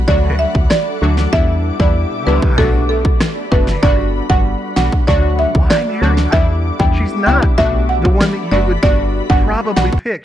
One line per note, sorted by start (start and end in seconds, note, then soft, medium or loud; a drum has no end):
0.00 1.30 F#5 medium
0.07 0.46 D2 loud
0.07 0.94 F#3 medium
0.07 0.94 A3 medium
0.07 0.94 D4 medium
0.07 0.94 F#4 loud
0.07 1.32 A4 medium
0.07 0.19 D5 medium
0.07 1.31 D6 medium
0.07 kick medium
0.39 0.50 E5 medium
0.55 0.68 D2 medium
0.55 kick loud
0.70 1.14 D5 medium
0.70 cross-stick medium
0.70 snare loud
1.01 1.27 D2 medium
1.01 1.30 F#3 medium
1.01 1.30 A3 medium
1.01 1.30 D4 medium
1.01 1.30 F#4 medium
1.17 snare medium
1.32 1.71 E2 loud
1.32 1.76 G3 medium
1.32 1.76 B3 medium
1.32 1.76 D4 medium
1.32 1.76 E4 loud
1.32 2.57 G4 medium
1.32 1.44 E5 loud
1.32 2.57 E5 medium
1.32 2.57 D6 medium
1.32 kick loud
1.79 2.05 E2 medium
1.79 2.23 G3 medium
1.79 2.23 B3 medium
1.79 2.23 D4 medium
1.79 2.23 E4 medium
1.79 1.91 D5 medium
1.79 kick loud
2.26 2.39 C#2 medium
2.26 2.55 G3 medium
2.26 2.55 B3 medium
2.26 2.55 D4 medium
2.26 2.55 E4 medium
2.26 2.38 B4 medium
2.42 kick medium
2.58 3.09 B1 loud
2.58 3.44 A3 medium
2.58 3.44 B3 medium
2.58 3.44 D4 medium
2.58 3.44 F#4 loud
2.58 3.82 A4 medium
2.58 2.69 A4 medium
2.58 3.82 D5 medium
2.58 5.05 B5 medium
2.58 kick medium
2.89 3.00 A4 medium
3.05 kick loud
3.20 cross-stick medium
3.20 snare loud
3.51 3.77 F#1 medium
3.51 3.71 A3 medium
3.51 3.72 B3 medium
3.51 3.72 D4 medium
3.51 3.72 F#4 medium
3.51 3.63 B4 medium
3.51 kick medium
3.67 snare medium
3.83 4.21 G1 loud
3.83 4.26 G3 loud
3.83 5.07 G3 medium
3.83 4.26 B3 medium
3.83 4.26 D4 medium
3.83 4.26 F#4 loud
3.83 3.94 D5 medium
3.83 6.30 F#5 medium
3.83 kick loud
4.30 4.55 G1 medium
4.30 4.73 G3 medium
4.30 4.73 B3 medium
4.30 4.73 D4 medium
4.30 4.73 F#4 medium
4.30 4.41 F#5 medium
4.30 kick loud
4.76 4.89 B1 medium
4.76 5.05 G3 medium
4.76 5.05 B3 medium
4.76 5.05 D4 medium
4.76 5.06 F#4 medium
4.76 4.88 F#5 medium
4.76 snare loud
4.92 kick medium
5.07 5.46 D2 loud
5.07 5.94 F#3 medium
5.07 5.94 A3 medium
5.07 5.94 D4 medium
5.07 5.94 F#4 loud
5.07 6.32 A4 medium
5.07 5.19 D5 medium
5.07 7.55 D6 medium
5.07 kick medium
5.39 5.50 E5 medium
5.55 5.68 D2 medium
5.55 kick loud
5.70 6.14 D5 medium
5.70 cross-stick medium
5.70 snare loud
6.01 6.27 D2 medium
6.01 6.30 F#3 medium
6.01 6.30 A3 medium
6.01 6.30 D4 medium
6.01 6.30 F#4 medium
6.17 snare medium
6.32 6.71 E2 loud
6.32 6.76 G3 medium
6.32 6.76 B3 medium
6.32 6.76 D4 medium
6.32 6.76 E4 loud
6.32 7.57 G4 medium
6.32 6.44 E5 loud
6.32 7.57 E5 medium
6.32 kick loud
6.79 7.05 E2 medium
6.79 7.23 G3 medium
6.79 7.23 B3 medium
6.79 7.23 D4 medium
6.79 7.23 E4 medium
6.79 6.91 G5 medium
6.79 kick loud
7.26 7.39 C#2 medium
7.26 7.55 G3 medium
7.26 7.55 B3 medium
7.26 7.55 D4 medium
7.26 7.56 E4 medium
7.26 7.38 G5 medium
7.43 kick medium
7.58 8.09 B1 loud
7.58 8.44 A3 medium
7.58 8.44 B3 medium
7.58 8.44 D4 medium
7.58 8.44 F#4 loud
7.58 8.82 A4 medium
7.58 8.82 D5 medium
7.58 7.69 E5 medium
7.58 9.99 B5 medium
7.58 kick medium
7.89 8.00 F#5 medium
8.05 kick loud
8.21 cross-stick medium
8.21 snare loud
8.51 8.77 F#1 loud
8.51 8.71 A3 medium
8.51 8.72 B3 medium
8.51 8.72 D4 medium
8.51 8.72 F#4 medium
8.51 8.63 D5 medium
8.83 9.21 G1 loud
8.83 9.26 G3 medium
8.83 9.99 G3 medium
8.83 9.26 B3 medium
8.83 9.26 D4 medium
8.83 9.26 F#4 loud
8.83 8.94 D5 loud
8.83 9.99 F#5 medium
8.83 kick loud
9.29 9.55 G1 loud
9.29 9.73 G3 medium
9.29 9.73 B3 medium
9.29 9.73 D4 medium
9.29 9.73 F#4 medium
9.29 9.41 F#5 medium
9.29 kick loud
9.76 9.89 B1 medium
9.76 9.99 G3 medium
9.76 9.99 B3 medium
9.76 9.99 D4 medium
9.76 9.99 F#4 medium
9.76 9.88 F#5 medium
9.76 snare loud
9.93 kick medium